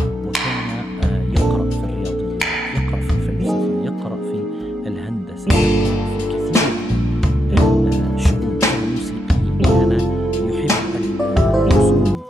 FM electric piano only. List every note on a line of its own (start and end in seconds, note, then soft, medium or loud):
0.00 1.31 F#3 medium
0.00 1.32 B3 medium
0.00 1.33 C#4 medium
0.00 1.34 D#4 medium
0.00 1.35 A4 medium
1.33 3.37 F3 medium
1.33 3.39 A#3 medium
1.37 3.40 C4 medium
1.37 3.41 D4 medium
1.42 3.42 A4 medium
3.40 5.44 F#3 medium
3.40 5.45 A#3 medium
3.44 5.47 C4 medium
3.44 5.48 D#4 medium
3.49 5.49 G#4 medium
5.47 7.51 G3 medium
5.47 7.52 A#3 medium
5.51 7.54 D4 medium
5.51 7.55 F4 medium
5.56 7.56 A4 medium
7.52 9.58 G3 medium
7.52 9.59 A#3 medium
7.57 9.60 D4 medium
7.57 9.61 E4 medium
7.62 9.62 A4 medium
9.60 11.65 G3 medium
9.60 11.66 C4 medium
9.64 10.99 E4 medium
9.64 11.00 F4 medium
9.69 11.02 A4 medium
11.20 11.36 F4 soft
11.20 11.36 D5 medium
11.36 11.53 G4 medium
11.36 11.53 E5 medium
11.54 11.87 E4 medium
11.54 11.86 C5 medium
11.66 12.15 G3 medium
11.66 12.15 B3 medium
11.71 12.15 D4 medium
11.71 12.15 F4 medium
11.76 12.15 G#4 medium